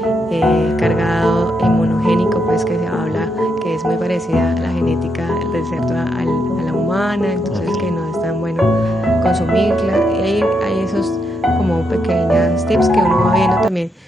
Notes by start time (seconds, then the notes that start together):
Already playing: C#2 C#3 G3 A3 A4 E5 A5
0.03 A3 E5
0.42 D2 F#5
0.82 A2 A4
1.22 A3 B5
1.62 A2 F#5
2.05 A3 B5
2.26 G#3
2.48 A3 F#5
2.92 A3 A4
3.15 G#3
3.38 A3 B5
3.85 A3 F#5
4.33 E2 E5
4.81 B2 G#4
5.29 G#3 B5
5.78 B2 E5
6.27 G#3 B5
6.50 F#3
6.74 G#3 E5
7.21 G#3 G#4
7.44 F#3
7.67 G#3 B5
8.14 G#3 E5
8.59 A1 C#5
9.04 E2 E5
9.26 F#5
9.49 A3 E5
9.70 C#5
9.93 E4 D5
10.42 A4 C#5
10.96 E4
11.44 E2 F#5
11.90 A3
12.09 E5
12.30 E2 D5
12.67 E5
12.74 D2
12.80 F#5
12.90 G#5
12.97 A5
13.05 B5
13.11 C#6
13.17 A2 B5
13.25 G#5
13.33 A5
13.41 G#5
13.49 F#5
13.57 A3 E5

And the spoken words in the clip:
eh, cargado inmunogénico, pues que se habla que es muy parecida la genética del cerdo a, la humana, entonces que no es tan bueno consumirla. Y hay, hay esos como pequeñas tips que uno va viendo también